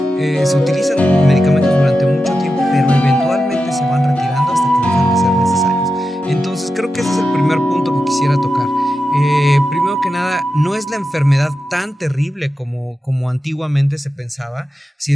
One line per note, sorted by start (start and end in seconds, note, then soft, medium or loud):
0.00 0.33 F#3 medium
0.00 0.34 C#4 soft
0.00 0.35 D#4 medium
0.00 0.36 F#4 medium
0.34 0.66 F#3 soft
0.34 0.67 C#4 medium
0.34 0.67 D#4 medium
0.34 0.66 F#4 medium
0.34 0.58 C#5 medium
0.60 0.69 B4 soft
0.67 0.98 C#4 soft
0.67 0.98 D#4 soft
0.67 0.97 F#4 soft
0.67 0.91 C#5 medium
0.91 0.99 C#5 medium
0.97 1.61 F#2 medium
0.97 1.61 C#3 medium
0.97 1.60 F#3 medium
0.97 1.61 A#3 medium
0.97 1.62 C#4 medium
0.97 1.61 F#4 medium
0.97 1.64 D#5 medium
1.61 2.23 F#3 medium
1.61 2.24 A#3 medium
1.61 2.25 C#4 medium
1.61 2.25 F#4 medium
1.61 2.28 C#5 medium
2.24 2.56 F#3 medium
2.24 2.56 A#3 medium
2.24 2.56 C#4 medium
2.24 2.57 F#4 medium
2.24 2.57 G#5 medium
2.57 2.88 F#3 soft
2.57 2.88 A#3 soft
2.57 2.88 C#4 soft
2.57 3.22 G5 medium
2.88 3.50 E3 medium
2.88 3.50 B3 medium
2.88 3.51 E4 medium
2.88 3.52 G4 medium
3.20 3.52 E5 medium
3.51 4.14 E3 soft
3.51 4.15 B3 soft
3.51 4.16 E4 medium
3.51 4.16 G4 medium
3.51 3.70 E5 medium
3.69 4.19 F#5 medium
4.15 4.49 E3 soft
4.15 4.49 B3 soft
4.15 4.49 E4 medium
4.15 4.48 G4 soft
4.15 4.33 G5 medium
4.35 4.86 B5 medium
4.49 4.83 B3 soft
4.49 4.83 E4 soft
4.49 4.83 G4 soft
4.82 5.51 F#2 medium
4.82 5.51 C#3 medium
4.82 5.50 F#3 medium
4.82 5.51 A#3 medium
4.82 5.52 C#4 medium
4.82 5.52 F#4 medium
4.82 6.24 A#5 medium
5.51 6.21 F#3 soft
5.51 6.23 A#3 soft
5.51 6.24 C#4 medium
5.51 6.24 F#4 soft
6.23 6.97 F#3 soft
6.23 6.99 A#3 medium
6.23 7.00 C#4 medium
6.23 7.00 F#4 medium
6.94 11.77 B2 medium
6.98 11.82 F#3 medium
6.98 11.85 C#4 medium
6.98 11.79 B5 medium
7.04 11.87 D#4 medium
7.04 11.90 F#4 medium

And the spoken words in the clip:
eh, se utilizan medicamentos durante mucho tiempo, pero eventualmente se van retirando hasta que dejan de ser necesarios. Entonces, creo que ese es el primer punto que quisiera tocar. primero que nada, no es la enfermedad tan terrible como, como antiguamente se pensaba, si